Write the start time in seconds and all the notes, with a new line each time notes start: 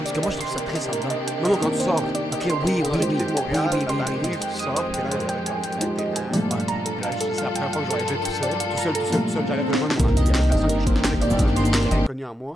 Already playing: C3 D#3 A#3 C4 D4 G4, downlifter
0.05 D5, closed hi-hat
0.15 closed hi-hat
0.23 D#5, closed hi-hat
0.40 C6, closed hi-hat
0.58 A#4, closed hi-hat
0.75 D#5, open hi-hat
0.93 A#4, closed hi-hat
1.02 closed hi-hat
1.10 D#5, closed hi-hat
1.27 G5, closed hi-hat
1.45 D#5, closed hi-hat
1.54 closed hi-hat
1.60 D#3 A#3 C4 A#4, closed hi-hat
1.65 D4
1.80 C5, closed hi-hat
1.97 G5, closed hi-hat
2.15 D5, closed hi-hat
2.32 D#5, closed hi-hat
2.41 closed hi-hat
2.50 C6, closed hi-hat
2.67 A#4, closed hi-hat
2.85 D#5, closed hi-hat
2.94 closed hi-hat
2.99 F2 G#3 C4 D#4 F4 C5, closed hi-hat
3.04 G4
3.19 G5, closed hi-hat
3.28 closed hi-hat
3.37 G#5, closed hi-hat
3.54 G5, open hi-hat
3.72 C5, closed hi-hat
3.81 closed hi-hat
3.89 C6, closed hi-hat
4.07 G5, closed hi-hat
4.24 D#5, closed hi-hat
4.33 closed hi-hat
4.42 G5, closed hi-hat
4.59 D#6, closed hi-hat
4.76 C5, closed hi-hat
4.94 G5, closed hi-hat
5.11 C5, closed hi-hat
5.20 closed hi-hat
5.29 G5, closed hi-hat
5.46 G#5, closed hi-hat
5.64 G5, closed hi-hat
5.72 closed hi-hat
5.78 G#3 D#4 F4 C5, closed hi-hat
5.83 G4
5.99 D#5, closed hi-hat
6.16 G#5, closed hi-hat
6.31 G2 A#2 F3 G3 D4 F4 A4 D5, open hi-hat
6.36 A3
6.51 F5, closed hi-hat
6.60 closed hi-hat
6.68 A#5, closed hi-hat
6.85 A4, closed hi-hat
7.03 F5, closed hi-hat
7.12 closed hi-hat
7.21 A4, closed hi-hat
7.38 F5, closed hi-hat
7.56 G5, closed hi-hat
7.73 F5, closed hi-hat
7.90 A4, closed hi-hat
7.99 closed hi-hat
8.08 A#4, closed hi-hat
8.25 G5, closed hi-hat
8.43 D5, closed hi-hat
8.51 closed hi-hat
8.60 F5, closed hi-hat
8.78 A#5, closed hi-hat
8.95 A4, closed hi-hat
9.10 A#2 F3 G3 F5, open hi-hat
9.15 A3
9.30 swell
9.74 snare
9.91 snare
9.97 C2 D#3 A#3 C4 D4 G4 A#4, kick, closed hi-hat, sub drop, cabasa
10.02 D4
10.08 snare
10.17 D#5, closed hi-hat, cabasa
10.26 closed hi-hat, cabasa
10.34 G5, snare, closed hi-hat, cabasa
10.43 closed hi-hat
10.51 G1 D#3 A#3 C4 D4 D#5, closed hi-hat, cabasa
10.69 A#4, closed hi-hat, cabasa
10.84 D#3 A#3 C4 C5, kick, closed hi-hat, cabasa
10.89 D4
10.96 snare
11.04 G5, snare, closed hi-hat, cabasa
11.13 kick
11.22 D5, open hi-hat
11.30 G1, cabasa
11.37 D#3 A#3 C4 D#5, kick, closed hi-hat, cabasa
11.42 D4
11.48 snare
11.56 C6, closed hi-hat, cabasa
11.65 closed hi-hat, cabasa
11.74 A#4, snare, closed hi-hat, cabasa
11.83 closed hi-hat
11.90 G1 D#3 A#3 C4 D4 D#5, closed hi-hat, cabasa